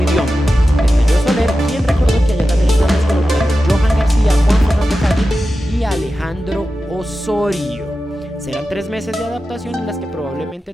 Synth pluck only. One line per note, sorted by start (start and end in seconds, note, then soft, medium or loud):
0.07 2.01 E4 medium
2.09 2.62 A4 loud
2.69 3.22 A4 loud
3.30 5.24 C5 medium
5.31 5.84 A4 medium
5.91 6.44 G4 medium
6.52 8.46 E4 medium
8.53 9.06 D5 loud
9.13 9.66 E5 medium
9.74 10.54 G5 medium